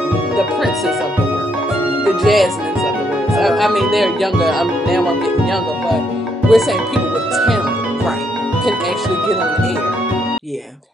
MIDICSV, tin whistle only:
0, 0, Header, 1, 2, 480
1, 0, Start_track
1, 0, Key_signature, 6, "major"
1, 0, Tempo, 350058
1, 167, Time_signature, 6, 3, 24, 8
1, 8822, Key_signature, 5, "major"
1, 14233, End_track
2, 0, Start_track
2, 0, Title_t, "Tin whistle"
2, 0, Program_c, 0, 75
2, 0, Note_on_c, 0, 87, 97
2, 176, Note_on_c, 0, 85, 109
2, 196, Note_off_c, 0, 87, 0
2, 429, Note_off_c, 0, 85, 0
2, 437, Note_on_c, 0, 82, 92
2, 666, Note_on_c, 0, 80, 85
2, 687, Note_off_c, 0, 82, 0
2, 883, Note_off_c, 0, 80, 0
2, 892, Note_on_c, 0, 82, 110
2, 1135, Note_off_c, 0, 82, 0
2, 1152, Note_on_c, 0, 78, 90
2, 1388, Note_on_c, 0, 82, 89
2, 1409, Note_off_c, 0, 78, 0
2, 1609, Note_on_c, 0, 87, 104
2, 1630, Note_off_c, 0, 82, 0
2, 2093, Note_off_c, 0, 87, 0
2, 2101, Note_on_c, 0, 85, 99
2, 2331, Note_on_c, 0, 89, 111
2, 2352, Note_off_c, 0, 85, 0
2, 2826, Note_on_c, 0, 87, 89
2, 2847, Note_off_c, 0, 89, 0
2, 3053, Note_off_c, 0, 87, 0
2, 3061, Note_on_c, 0, 85, 106
2, 3322, Note_on_c, 0, 82, 95
2, 3343, Note_off_c, 0, 85, 0
2, 3528, Note_off_c, 0, 82, 0
2, 3536, Note_on_c, 0, 80, 88
2, 3755, Note_off_c, 0, 80, 0
2, 3772, Note_on_c, 0, 82, 112
2, 4029, Note_on_c, 0, 78, 92
2, 4049, Note_off_c, 0, 82, 0
2, 4256, Note_on_c, 0, 80, 82
2, 4277, Note_off_c, 0, 78, 0
2, 4478, Note_off_c, 0, 80, 0
2, 4486, Note_on_c, 0, 80, 99
2, 4949, Note_off_c, 0, 80, 0
2, 4983, Note_on_c, 0, 87, 103
2, 5211, Note_on_c, 0, 83, 121
2, 5231, Note_off_c, 0, 87, 0
2, 5611, Note_off_c, 0, 83, 0
2, 5934, Note_on_c, 0, 85, 112
2, 6205, Note_on_c, 0, 82, 98
2, 6225, Note_off_c, 0, 85, 0
2, 6441, Note_on_c, 0, 80, 90
2, 6462, Note_off_c, 0, 82, 0
2, 6655, Note_on_c, 0, 82, 102
2, 6676, Note_off_c, 0, 80, 0
2, 6923, Note_on_c, 0, 83, 91
2, 6943, Note_off_c, 0, 82, 0
2, 7152, Note_off_c, 0, 83, 0
2, 7159, Note_on_c, 0, 80, 73
2, 7370, Note_off_c, 0, 80, 0
2, 7385, Note_on_c, 0, 82, 92
2, 8311, Note_off_c, 0, 82, 0
2, 8830, Note_on_c, 0, 83, 103
2, 9176, Note_off_c, 0, 83, 0
2, 9195, Note_on_c, 0, 85, 97
2, 9307, Note_on_c, 0, 83, 92
2, 9327, Note_off_c, 0, 85, 0
2, 9522, Note_off_c, 0, 83, 0
2, 9530, Note_on_c, 0, 87, 115
2, 9798, Note_on_c, 0, 88, 99
2, 9818, Note_off_c, 0, 87, 0
2, 10026, Note_off_c, 0, 88, 0
2, 10034, Note_on_c, 0, 90, 96
2, 10258, Note_on_c, 0, 87, 115
2, 10278, Note_off_c, 0, 90, 0
2, 10523, Note_on_c, 0, 85, 109
2, 10543, Note_off_c, 0, 87, 0
2, 10756, Note_on_c, 0, 83, 85
2, 10776, Note_off_c, 0, 85, 0
2, 10879, Note_off_c, 0, 83, 0
2, 10887, Note_on_c, 0, 83, 67
2, 10988, Note_on_c, 0, 82, 116
2, 11009, Note_off_c, 0, 83, 0
2, 11710, Note_on_c, 0, 83, 107
2, 11730, Note_off_c, 0, 82, 0
2, 12092, Note_on_c, 0, 85, 88
2, 12113, Note_off_c, 0, 83, 0
2, 12204, Note_on_c, 0, 83, 90
2, 12225, Note_off_c, 0, 85, 0
2, 12425, Note_off_c, 0, 83, 0
2, 12435, Note_on_c, 0, 87, 127
2, 12689, Note_on_c, 0, 88, 102
2, 12709, Note_off_c, 0, 87, 0
2, 12918, Note_on_c, 0, 90, 91
2, 12939, Note_off_c, 0, 88, 0
2, 13141, Note_off_c, 0, 90, 0
2, 13151, Note_on_c, 0, 90, 104
2, 13386, Note_off_c, 0, 90, 0
2, 13416, Note_on_c, 0, 87, 99
2, 13619, Note_off_c, 0, 87, 0
2, 13636, Note_on_c, 0, 85, 91
2, 13868, Note_on_c, 0, 82, 109
2, 13889, Note_off_c, 0, 85, 0
2, 14233, Note_off_c, 0, 82, 0
2, 14233, End_track
0, 0, End_of_file